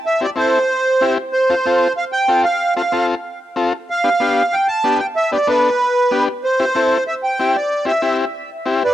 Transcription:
<<
  \new Staff \with { instrumentName = "Accordion" } { \time 4/4 \key c \major \tempo 4 = 188 e''8 d''8 c''2~ c''8 r8 | c''2 f''8 g''4 f''8~ | f''8 f''4 r2 r8 | f''2 g''8 a''4 g''8 |
e''8 d''8 b'2~ b'8 r8 | c''2 e''8 g''4 d''8~ | d''8 e''4 r2 <b' d''>8 | }
  \new Staff \with { instrumentName = "Transistor combo organ" } { \time 4/4 \key c \major r8 <c' e' g'>8 <c' e' a'>8 r4. <c' e' g'>8 r8 | r8 <c' f' a'>8 <c' f' a'>8 r4. <c' f' a'>8 r8 | r8 <c' f' a'>8 <c' f' a'>8 r4. <c' f' a'>8 r8 | r8 <b d' g'>8 <b d' g'>8 r4. <b d' g'>8 r8 |
r8 <b d' g'>8 <b d' a'>8 r4. <b d' g'>8 r8 | r8 <c' e' g'>8 <c' e' a'>8 r4. <c' e' g'>8 r8 | r8 <c' e' g'>8 <c' e' g'>8 r4. <c' e' g'>8 r8 | }
>>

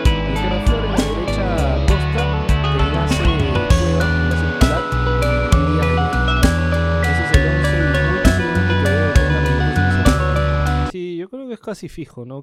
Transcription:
<<
  \new Staff \with { instrumentName = "Glockenspiel" } { \time 6/8 \key e \mixolydian \tempo 4. = 66 r2. | r2. | r8 fis'''4 e'''4 r8 | d'''4 fis'''8 gis'''4 b'''8 |
a'''8 gis'''16 fis'''16 a'''8 gis'''8 fis'''8 a'''8 | gis'''4 fis'''8 e'''4 r8 | }
  \new Staff \with { instrumentName = "Clean electric guitar" } { \time 6/8 \key e \mixolydian b'8 a'16 d''8 b'16 cis'''8 d''16 b'8 gis'16 | fis'8 b'16 a'8 gis'16 a'8 b'16 cis'''8 b'16 | cis''8 d''8 cis''8 e''16 b'8 b'16 d''8 | cis''16 b'16 b'16 fis''8 e''16 d''16 cis''16 d''8 fis''8 |
cis''8 d''8 cis''8 e''16 b'8 b'16 d''8 | cis''16 b'16 b'16 fis''8 e''16 d''16 cis''16 d''8 fis''8 | }
  \new Staff \with { instrumentName = "Overdriven electric guitar" } { \time 6/8 \key e \mixolydian <gis b e' gis' d''>8 <e' gis' d''>4 <gis b e' gis' d''>8 <b e' gis' d''>8 <e' gis' d''>8 | <d fis a d' fis' d''>8 <a d' fis' d''>4 <d fis a d' fis' d''>8 <a d' fis' d''>8 <a d' fis' d''>8 | <b d' gis' b'>8 <b d' gis' b'>8 <b d' gis' b'>8 <b d' gis' b'>8 <b d' gis' b'>8 <b d' gis' b'>8 | <b d' gis' b'>8 <b d' gis' b'>8 <b d' gis' b'>8 <b d' gis' b'>8 <b d' gis' b'>8 <b d' gis' b'>8 |
<b d' fis' b'>8 <b d' fis' b'>8 <b d' fis' b'>8 <b d' fis' b'>8 <b d' fis' b'>8 <b d' fis' b'>8 | <b d' fis' b'>8 <b d' fis' b'>8 <b d' fis' b'>8 <b d' fis' b'>8 <b d' fis' b'>8 <b d' fis' b'>8 | }
  \new Staff \with { instrumentName = "Clean electric guitar" } { \time 6/8 \key e \mixolydian << { e'8 b8 d'2 | <a b fis'>8 b8 e'16 fis'16 b8 fis'8 b8~ | b2. | r2. |
r2. | r2. | } \\ { gis,4 gis4 b,8 cis8 | d4 a4 a,4 | r2. | r2. |
r2. | r2. | } >> }
  \new Staff \with { instrumentName = "Fingered electric bass" } { \clef bass \time 6/8 \key e \mixolydian gis,,4 gis,,4 gis,,8 cis,8 | d,4 d,2 | e,4. b,,16 r16 b,,4 | e,4 b,,8 e,4. |
d,4. fis,16 r16 fis,4 | d,4 fis,8 d,4. | }
  \new DrumStaff \with { instrumentName = "Drums" } \drummode { \time 6/8 <hh bd>8 hh8 <hh bd>8 <hh sn>8 hh8 hh8 | <hh bd>8 hh8 <hh bd>8 bd16 tommh16 sn16 bd16 tomfh16 tomfh16 | <cymc bd>8 cymr8 cymr8 <bd cymr sn>8 cymr8 cymr8 | <bd cymr>8 cymr8 cymr8 <bd cymr sn>8 cymr8 cymr8 |
<bd cymr>8 cymr8 cymr8 <bd cymr sn>8 cymr8 cymr8 | <bd cymr>8 cymr8 cymr8 <bd cymr sn>8 cymr8 cymr8 | }
>>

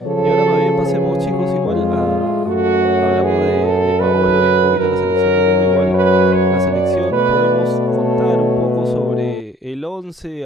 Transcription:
<<
  \new Staff \with { instrumentName = "French horn" } { \time 3/4 \key fis \minor \tempo 4 = 77 cis''4 b'8 cis''8 gis'4 | a'8 cis''8 b'8 r8 a'4 | ais'8 cis''2~ cis''8 | d''4 cis''4 b'8 a'8 | }
  \new Staff \with { instrumentName = "French horn" } { \time 3/4 \key fis \minor a'4 gis'4 eis'4 | fis'4 gis'8 a'8 b'4 | ais'4~ ais'16 cis''16 b'8 cis''8 d''16 cis''16 | b'8. r16 a'4 r4 | }
  \new Staff \with { instrumentName = "French horn" } { \clef bass \time 3/4 \key fis \minor eis4 eis8 fis8 gis8 gis8 | a4. r8 fis4 | fis2. | a2. | }
  \new Staff \with { instrumentName = "French horn" } { \clef bass \time 3/4 \key fis \minor cis2 eis,8 r8 | fis,2. | fis,2. | b,2. | }
>>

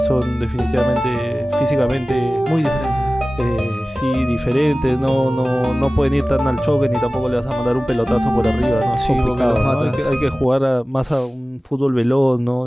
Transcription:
<<
  \new Staff \with { instrumentName = "Cuban tres" } { \time 4/4 \key g \minor \tempo 4 = 160 d''8 a'4 fis'8 d'8 a'8 d''4 | d'4 f'8 g'4 f'8 d'8 g'8~ | g'8 ees''8 c''8 ees''4 c''8 ees''4 | ees'4 g'8 bes'4 g'8 ees'8 fis'8~ |
fis'8 d''8 a'8 d''4 a'8 d''4 | d'4 f'8 g'4 f'8 d'8 g'8~ | g'8 ees''8 c''8 ees''4 c''8 ees''4 | }
  \new Staff \with { instrumentName = "Upright bass" } { \clef bass \time 4/4 \key g \minor d,4. d,4 a,,8 g,,4~ | g,,4. bes,,4. c,4~ | c,4. g,4 f,8 ees,4~ | ees,4. bes,,4. d,4~ |
d,4. a,,4 a,,8 g,,4~ | g,,4. d,4. c,4~ | c,4. g,4 f,8 ees,4 | }
>>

